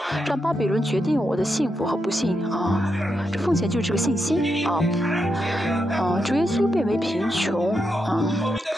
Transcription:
steel-string acoustic guitar
0.11 D3
0.53 A3
0.96 F3
1.38 A3
1.80 E4
2.22 F3
2.65 G2
3.08 A#3
3.51 F3
3.93 A#3
4.37 D4
4.79 F3
5.21 G2
5.64 A#3
6.07 G3
6.50 A#3
6.91 E4
7.34 G3
7.76 A2
8.20 D4

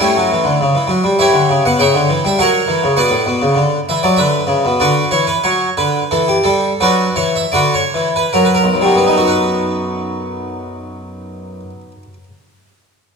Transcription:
harpsichord
0.00 G3 A3 C#4 E4
0.16 F#3
0.32 E3
0.44 D3
0.61 C#3
0.75 E3
0.87 F#3
1.04 G3
1.19 E3 G4 C#5 E5
1.33 D3
1.49 C#3
1.65 B2 F#5
1.79 C#3 C#5 E5 G5
1.94 D3
2.09 E3
2.25 G3 E5
2.39 F#3 A#4 C#5 F#5
2.68 E3
2.84 C#3
2.97 B2 B4 D5 F#5
3.10 A2
3.26 B2
3.42 C#3
3.55 D3
3.89 E3 E5
4.03 F#3 D5
4.17 D3 B4 E5
4.47 C#3
4.65 B2
4.80 D3 F#4 B4 D5
5.11 E3 C#5
5.27 B4
5.44 F#3 C#5
5.77 D3 B4
6.11 E3 A4
6.28 G4
6.44 G3 A4
6.80 F#3 D4 F#4 B4
7.16 E3 C#5
7.36 E5
7.52 D3 F#4 B4 D5
7.74 C#5
7.94 E3
8.16 B4
8.33 F#3 A#4
8.45 B4
8.55 A#4
8.64 B1
8.74 F#2
8.81 F#3 G3
8.95 B3
9.06 D#4
9.17 F#4
9.28 B4

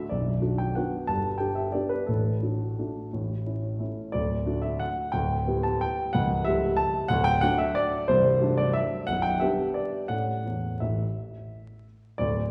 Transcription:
grand piano
0.09 B0 B1 D5
0.41 D4 F#4
0.58 G5
0.75 B3 D4 F#4 F#5
1.07 G1 G2 A5
1.38 D4 G4 G5
1.55 E5
1.72 B3 D4 G4 D5
1.89 B4
2.06 A1 A2 A4
2.43 D4 F#4
2.79 A3 D4 F#4
3.13 A1 A2
3.46 C#4 E4
3.79 A3 C#4 E4
4.12 D1 D2 D5
4.46 A3 D4 F#4
4.62 E5
4.79 F#5
5.12 D1 D2 G5
5.47 G3 B3 E4
5.63 A5
5.81 G5
6.13 C#1 C#2 F#5
6.44 G3 A3 E4 E5
6.77 A5
7.08 D1 D2 F#5
7.24 G5
7.41 F#3 A3 D4 F#5
7.58 E5
7.75 D5
8.08 C1 C2 C5
8.41 F#3 A3 D4
8.57 D5
8.73 E5
9.07 B0 B1 F#5
9.22 G5
9.40 G3 B3 D4 E5
9.74 D5
10.08 A2 C#4 A4 F#5
10.45 E2
10.80 A1 E5
12.18 D1 D2 D5

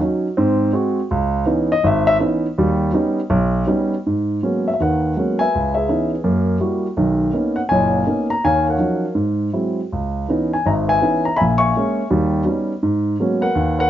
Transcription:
grand piano
0.00 F#3 C#4 D#4
0.37 G#2 C4
0.73 G#3 C4 F#4
1.11 C#2
1.46 E3 B3 C#4 D#4
1.72 D#5
1.84 G#1 E5
2.07 E5
2.19 E3 B3 C#4 D#4
2.58 D#2 G3
2.93 G3 B3 C#4 D#4
3.30 B1
3.67 G3 B3 C#4 D#4
4.06 G#2
4.43 F#3 G#3 A#3 B3 C#4
4.68 E5
4.74 E5
4.80 D#2 D#3 A#4 B4 F#5
5.17 F#3 G#3 A#3 B3 C#4
5.39 B4 E5 G#5
5.55 C#2
5.75 G#4 B4 E5
5.89 E3 B3 C#4 D#4
6.24 F#2 A#3
6.60 G3 A#3 E4 F#4
6.97 B1 D#3
7.33 A#3 B3 C#4 D#4
7.56 F#5
7.69 F#1 A#2 C#5 D#5 G#5
8.07 A#3 B3 C#4 D#4
8.30 A#5
8.44 D#2 C#5 F5 G#5
8.69 A#4 C#5 F#5
8.78 F3 F#3 C#4 D#4
9.15 G#2
9.53 F#3 G#3 C4 E4
9.93 C#2
10.29 E3 B3 C#4 D#4
10.53 G#5
10.66 G#1 D#5 E5 A#5
10.88 B4 E5 G#5
11.02 E3 B3 C#4 D#4
11.25 A#5
11.36 E5 G#5 B5
11.41 A#1 A#2
11.58 E5 G#5 C#6
11.76 G#3 A#3 C#4
12.11 D#2 G3
12.45 G3 B3 C#4 D#4
12.83 G#2
13.20 F#3 G#3 A#3 B3 C#4
13.41 A#4 B4 F#5
13.55 D#2
13.79 A#4 B4 F#5

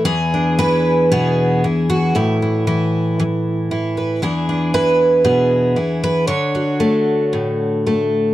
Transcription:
twelve-string acoustic guitar
Already playing: E3
0.05 E2 G#4
0.34 D4
0.59 E3 B4
1.12 B2 G#4
1.64 E3
1.90 F#4
2.15 A2 E3 E4
2.42 E3
2.67 E3
3.19 E3
3.71 E3
3.97 B4
4.22 E2 E3 D4 G#4
4.49 D4
4.74 E3 B4
5.25 B2 G#4
5.76 E3
6.04 B4
6.27 D3 C#5
6.55 F#4
6.80 A3
7.33 A2
7.87 A3

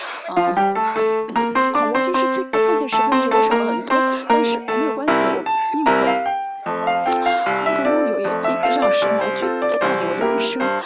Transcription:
grand piano
0.36 F3 F4 F5
0.57 G3 G4 G5
0.75 A3 A4 A5
0.96 A3 A4 A5
1.36 A#3 A#4 A#5
1.55 C4 C5 C6
1.75 D4 D5 D6
1.94 C4 C5 C6
2.14 C4 C5 C6
2.53 A3 A4 A5
2.92 A3 A4 A5
3.12 C4 C5 C6
3.31 A3 A4 A5
3.51 A#3 A#4 A#5
3.90 C4 C5 C6
4.30 A#3 A#4 A#5
4.68 A3 A4 A5
5.08 C2 C4 E4 A#4
5.46 A5
5.86 C2 C4 E4 A#4 A#5
6.07 F5
6.26 G5
6.66 F2 A3
6.87 F5
7.06 C4 F4 A4 G5
7.26 F5
7.46 C2
7.66 E5
7.85 C4 F4 A4 D5
8.24 F2 A3
8.44 E5
8.63 C4 F4 A4 F5
8.82 D5
9.02 C2
9.21 C5
9.42 C4 F4 A4
9.62 D5
9.81 C2 E3 C5
10.21 A#3 E4 G4 A#4
10.60 G2 C5

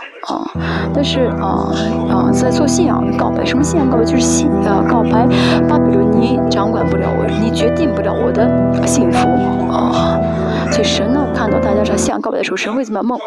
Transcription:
grand piano
0.55 E2
0.76 G3
0.95 E4
1.14 B3
1.53 G3
1.71 E4
1.90 B3
2.09 B2
2.27 G3
2.45 E4
2.65 B3
3.02 G3
3.20 E4
3.39 B3
3.58 E2
3.76 G3
3.93 E4
4.14 B3
4.52 G3
4.71 E4
4.91 B3
5.11 B2
5.31 G3
5.52 E4
5.73 B3
6.15 G3
6.38 E4
6.61 B3
6.81 E2 B4
7.04 G3
7.24 E4
7.43 B3
7.60 D5
7.82 G3
8.02 E4
8.21 B3
8.38 B2 E5
8.59 G3
8.78 E4
8.98 B3
9.15 F#5
9.38 G3
9.59 E4
9.80 B3
9.96 E2 E5
10.17 A3
10.36 F#4
10.55 C4
10.71 D5
10.94 A3
11.12 F#4
11.32 C4
11.47 E2 C5
11.69 A3
11.87 F#4

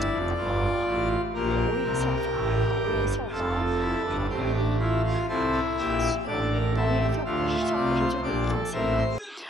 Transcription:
pipe organ
Already playing: E4 D5
0.12 F1 F2
0.36 G1 G2 F4
0.86 A1 A2
1.35 A#1 A#2 G4 A#4
1.84 C2 C3
2.33 A1 A2
2.82 G1 G2
3.31 F1 F2 F4 A4
3.80 E4
4.05 G1 G2 D4
4.30 A1 A2 C4 G4
4.55 D4
4.80 E4 F4
5.04 F4
5.28 C2 C3 E4 A4 C5
5.78 A#1 A#2 G4 E5
6.27 A1 A2 D4 A4 D5
6.52 A#4
6.76 C4 A4 E5
7.01 G4
7.25 D2 D3 A3 F4 F5
7.50 E5
7.75 C2 C3 D5
7.99 C5
8.23 A#1 A#2 D4 G4 D5
8.48 A4
8.73 A1 A2 C4 A#4 E5
8.98 C5

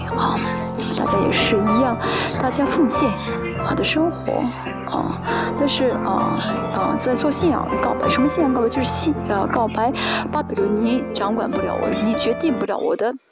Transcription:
grand piano
Already playing: F1 F2
0.11 F3 A3 C4 A#4 A#5
0.44 C5 A5 C6
0.78 F3 A3 C4
1.06 F1 F2 D5 A#5 D6
1.37 D3 A#3 G4 E5 E6
1.67 D5 A#5 D6
2.03 D3 A#3 G4
2.32 E1 E2
2.62 G3 C4 G4 C5 C6
2.93 D2 D5 A#5 D6
3.27 F3 A#3 A#4
3.55 C2
3.59 E5 C6 E6
3.96 G3 C4 G4
4.66 G3 C4 G4
4.96 F1 F2
5.27 A3 C4 F4 A#4 A#5
5.57 C5 A5 C6
5.90 A3 C4 F4
6.18 F1 F2 D5 A#5 D6
6.48 G3 A#3 D4 E5 E6
6.79 D5 A#5 D6
7.12 G3 A#3 D4
7.39 E1 E2
7.69 G3 C4 G4 C5 C6
8.03 E2 D5 D6
8.18 C5 C6
8.39 A#3 C4 G4
8.74 F1 F2 A4 F5 A5
9.15 A3 C4 F4
9.90 A3 C4 F4
10.27 F2
10.57 A3 C4 F4 A#4
10.84 D5
10.89 C5
11.22 A3 C4 F4
11.53 F2 D5
11.83 G3 A#3 D4 E5
12.13 D5
12.48 G3 A#3 D4

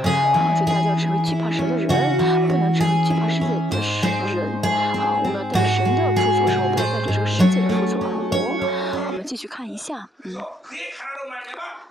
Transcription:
twelve-string acoustic guitar
0.04 C#3 G#4
0.34 E3
0.67 G#4
1.28 E4
1.59 C#4
1.89 C#3 F#4
2.19 E3
2.50 C#4
2.81 G#4
3.10 E4
3.41 C#4
3.72 G#2 C5
4.02 G#3 C5
4.63 G#4
4.94 C4
5.24 C4
5.54 G#2 F#4
5.85 G#3
6.16 G#4
6.47 C3 G#4
6.77 A2 C5
7.08 G#2
7.39 F#3 A3 C#4 C#5
7.69 A3
8.01 C#4
8.32 C#5
8.61 C#4
8.93 C#4

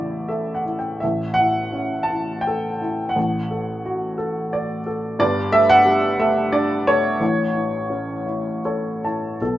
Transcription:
upright piano
Already playing: A1 A2 C#3 E4 D5 E5
0.28 A4 E5
0.54 F#5
0.66 E4
0.79 G5
1.00 A1 A2 E5
1.34 F#5
1.39 E4
1.73 C#4
2.03 A5
2.10 E4
2.41 G5
2.47 A4
2.81 E4
3.09 F#5
3.16 A1 A2
3.51 A4
3.85 F#4
4.18 A4
4.53 D5
4.86 A4
5.19 G1 G2 D5
5.52 A3 E5
5.70 F#5
5.85 G3
6.19 A3 E5
6.52 D4 D5
6.87 A3 C#5
7.20 A1 A2
7.55 E4
7.90 C#4
8.27 E4
8.65 A4 C#5
9.04 E4 A5
9.41 B1 B2 A4

